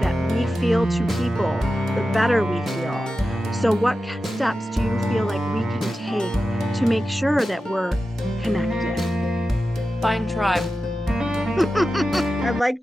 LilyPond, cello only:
\new Staff \with { instrumentName = "Cello" } { \clef bass \time 3/4 \key bes \major \tempo 4 = 114 c8. bes,16 f4 bes,4 | c4 d4 c4 | bes,8. a,16 g,4 a,4 | bes,4 d8 bes,8 bes,16 a,16 bes,8~ |
bes,2 r4 | r8 g8 a8 bes8 bes4~ | bes8 r2 r8 | bes16 d'8 bes8 c'8 d'8. c'16 d'16 | }